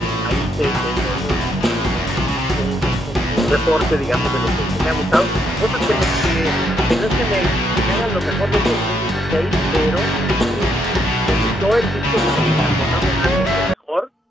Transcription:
Already playing: fingered electric bass A1, distorted electric guitar A2
0.09 open hi-hat
0.30 fingered electric bass F#1, distorted electric guitar F#2, kick, open hi-hat
0.41 fingered electric bass F#1, distorted electric guitar F#2
0.53 open hi-hat
0.63 fingered electric bass B1, distorted electric guitar B2, kick
0.74 kick, open hi-hat
0.96 fingered electric bass F#1, distorted electric guitar F#2, kick, open hi-hat
1.18 fingered electric bass F#1, distorted electric guitar F#2, open hi-hat
1.29 fingered electric bass E1, distorted electric guitar E2, kick
1.41 open hi-hat
1.50 fingered electric bass F#1, distorted electric guitar F#2
1.61 fingered electric bass A1, distorted electric guitar A2, snare, open hi-hat
1.84 fingered electric bass F#1, distorted electric guitar F#2, kick, open hi-hat
1.95 fingered electric bass E1, distorted electric guitar E2
2.05 fingered electric bass F#1, distorted electric guitar F#2, open hi-hat
2.16 fingered electric bass C2, distorted electric guitar C3, kick
2.28 fingered electric bass C#2, distorted electric guitar C#3, open hi-hat
2.38 fingered electric bass C2, distorted electric guitar C3
2.49 fingered electric bass F#1, distorted electric guitar F#2, kick, open hi-hat
2.60 fingered electric bass F#1, distorted electric guitar F#2
2.71 open hi-hat
2.82 fingered electric bass B1, distorted electric guitar B2, kick
2.93 fingered electric bass F#1, distorted electric guitar F#2, open hi-hat
3.15 fingered electric bass E1, distorted electric guitar E2, kick, open hi-hat
3.37 fingered electric bass F#1, distorted electric guitar F#2, snare, open hi-hat
3.48 fingered electric bass A1, distorted electric guitar A2, kick, snare
3.59 open hi-hat
3.81 fingered electric bass F#1, distorted electric guitar F#2, kick, open hi-hat
3.92 fingered electric bass F#1, distorted electric guitar F#2
4.03 open hi-hat
4.14 fingered electric bass B1, distorted electric guitar B2, kick
4.25 kick, open hi-hat
4.47 fingered electric bass F#1, distorted electric guitar F#2, kick, open hi-hat
4.69 fingered electric bass F#1, distorted electric guitar F#2, open hi-hat
4.80 fingered electric bass E1, distorted electric guitar E2, kick
4.91 open hi-hat
5.01 fingered electric bass F#1, distorted electric guitar F#2
5.12 fingered electric bass A1, distorted electric guitar A2, snare, open hi-hat
5.35 fingered electric bass F#1, distorted electric guitar F#2, kick, open hi-hat
5.46 fingered electric bass E1, distorted electric guitar E2
5.56 fingered electric bass F#1, distorted electric guitar F#2, open hi-hat
5.67 fingered electric bass C2, distorted electric guitar C3
5.77 fingered electric bass C#2, distorted electric guitar C#3, snare
5.88 fingered electric bass C2, distorted electric guitar C3, floor tom
6.00 fingered electric bass F#1, distorted electric guitar F#2, kick, crash
6.21 fingered electric bass E1, distorted electric guitar E2, kick
6.34 fingered electric bass F#1, distorted electric guitar F#2
6.44 fingered electric bass F#1, distorted electric guitar F#2, crash
6.66 fingered electric bass F#1, distorted electric guitar F#2
6.77 fingered electric bass B1, distorted electric guitar B2, kick
6.89 fingered electric bass F#1, distorted electric guitar F#2, snare, crash
7.11 fingered electric bass F#1, distorted electric guitar F#2, kick
7.21 fingered electric bass E1, distorted electric guitar E2
7.34 crash
7.42 fingered electric bass F#1, distorted electric guitar F#2, kick
7.54 fingered electric bass B1, distorted electric guitar B2
7.76 fingered electric bass A1, distorted electric guitar A2, kick, crash
7.90 snare
7.98 fingered electric bass F#1, distorted electric guitar F#2
8.10 fingered electric bass F#1, distorted electric guitar F#2
8.21 crash
8.31 fingered electric bass F#1, distorted electric guitar F#2
8.53 fingered electric bass C#2, distorted electric guitar C#3, kick
8.65 fingered electric bass A1, distorted electric guitar A2, snare, crash
9.08 fingered electric bass F#1, distorted electric guitar F#2, crash
9.31 fingered electric bass F#1, distorted electric guitar F#2
9.53 fingered electric bass F#1, distorted electric guitar F#2, kick, crash
9.75 fingered electric bass E1, distorted electric guitar E2, kick
9.85 fingered electric bass F#1, distorted electric guitar F#2
9.96 fingered electric bass F#1, distorted electric guitar F#2, crash
10.18 fingered electric bass F#1, distorted electric guitar F#2
10.29 fingered electric bass B1, distorted electric guitar B2, kick
10.40 fingered electric bass F#1, distorted electric guitar F#2, snare, crash
10.62 fingered electric bass F#1, distorted electric guitar F#2, kick
10.73 fingered electric bass E1, distorted electric guitar E2
10.84 crash
10.95 fingered electric bass F#1, distorted electric guitar F#2, kick
11.06 fingered electric bass B1, distorted electric guitar B2
11.27 fingered electric bass A1, distorted electric guitar A2, kick, crash
11.39 snare
11.50 fingered electric bass F#1, distorted electric guitar F#2
11.60 fingered electric bass F#1, distorted electric guitar F#2
11.71 crash
11.82 fingered electric bass F#1, distorted electric guitar F#2
12.03 fingered electric bass C#2, distorted electric guitar C#3
12.14 fingered electric bass C#2, distorted electric guitar C#3, snare
12.27 snare
12.36 fingered electric bass A1, distorted electric guitar A2, high tom
12.47 high tom
12.58 fingered electric bass B1, distorted electric guitar B2, mid tom
12.68 fingered electric bass F#1, distorted electric guitar F#2, mid tom
12.79 fingered electric bass E1, distorted electric guitar E2, floor tom
12.91 floor tom
13.01 fingered electric bass F#1, distorted electric guitar F#2, kick, crash
13.23 fingered electric bass E1, distorted electric guitar E2, clarinet C#5, kick
13.34 fingered electric bass F#1, distorted electric guitar F#2
13.45 fingered electric bass F#1, distorted electric guitar F#2, clarinet E5, crash
13.68 fingered electric bass F#1, distorted electric guitar F#2, clarinet C#5

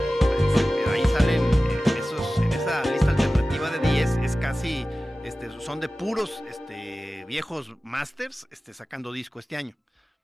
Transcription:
Already playing: grand piano C4 D4 F4 G4, alto saxophone A#4, string section C5 C6
0.20 grand piano C4 D4 F4 G4, muted clean electric guitar stroke, muted fingered electric bass stroke, kick, closed hi-hat
0.37 fingered electric bass G1, clean electric guitar D4 G4 A#4 D5, closed hi-hat, high conga
0.53 grand piano C4 D4 F4 G4, clean electric guitar D4 G4 A#4 D5, snare, closed hi-hat
0.70 muted clean electric guitar stroke
0.85 clean electric guitar D4 G4 A#4 F5, open hi-hat, high conga, low conga
1.03 muted clean electric guitar stroke, kick, snare, closed hi-hat
1.18 fingered electric bass A#1, grand piano C4 D4 F4 G4, clean electric guitar D4 G4 A#4 D5, kick, closed hi-hat, low conga
1.36 muted clean electric guitar stroke, closed hi-hat
1.51 muted clean electric guitar stroke, kick, closed hi-hat, high conga
1.69 clean electric guitar D4 G4 A#4 D5, closed hi-hat
1.84 clean electric guitar D4 G4 A#4 D5, snare, closed hi-hat, muted conga, high conga
2.02 muted clean electric guitar stroke, closed hi-hat
2.17 clean electric guitar D4 G4 A#4 F5, muted fingered electric bass stroke, closed hi-hat, low conga
2.35 fingered electric bass A1, muted clean electric guitar stroke, closed hi-hat
2.50 clean electric guitar D4 G4 A#4 D5, string section A#4 A#5, closed hi-hat, high conga
2.68 closed hi-hat, muted conga
2.83 grand piano C4 D4 F4 G4, muted clean electric guitar stroke, muted fingered electric bass stroke, closed hi-hat
3.01 fingered electric bass G1, clean electric guitar D4 G4 A#4 D5, kick, closed hi-hat, high conga
3.16 grand piano C4 D4 F4 G4, muted clean electric guitar stroke, snare, closed hi-hat
3.33 muted clean electric guitar stroke, kick, closed hi-hat, high conga
3.49 clean electric guitar D4 G4 A#4 F5, open hi-hat, high conga, low conga
3.67 clean electric guitar D4 G4 A#4 D5, closed hi-hat
3.78 grand piano C4 D4, clean electric guitar D4
3.83 fingered electric bass A#1, string section D4 A#4 G5, grand piano F4, clean electric guitar G4 A#4 D5, high conga
3.89 grand piano G4

